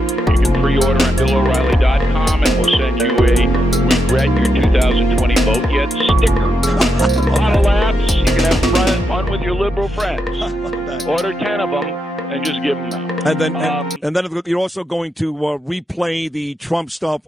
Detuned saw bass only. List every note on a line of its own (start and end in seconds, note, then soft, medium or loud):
0.27 1.20 F1 loud
1.18 1.72 C2 loud
1.72 2.62 F1 loud
3.18 4.10 F1 loud
4.09 4.62 C2 loud
4.63 5.53 F1 loud
6.09 7.01 F1 loud
7.00 7.53 C2 loud
7.54 8.65 F1 loud
8.63 8.93 G#1 loud
8.91 8.99 A#1 loud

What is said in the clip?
You can pre-order on BillO'Reilly.com, and we'll send you a "Regret Your 2020 Vote Yet" sticker. A lot of laughs. You can have fun, fun with your liberal friends. I love that. Order ten of them, and just give them out. And then, Um, and, and then you're also going to uh, replay the Trump stuff